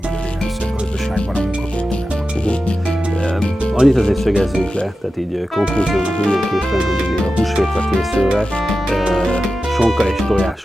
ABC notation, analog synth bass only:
X:1
M:4/4
L:1/8
Q:1/4=159
K:F
V:1 name="Analog synth bass" clef=bass
F,,,3 C,,3 B,,,2- | B,,,3 D,,2 E,, F,,2- | F,,3 C,,3 B,,,2 | B,,, z4 z B,,, B,,, |
z3 C,,3 D,,2- | D,,3 A,,,3 G,,,2- | G,,,3 D,,3 C,,2 |]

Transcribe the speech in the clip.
magyar élelmiszergazdaságban a munkakultúrának. Uh-huh. Annyit azért szögezzünk le, tehát így konklúziónak mindenképpen, hogy azért a húsvétra készülve sonka és tojás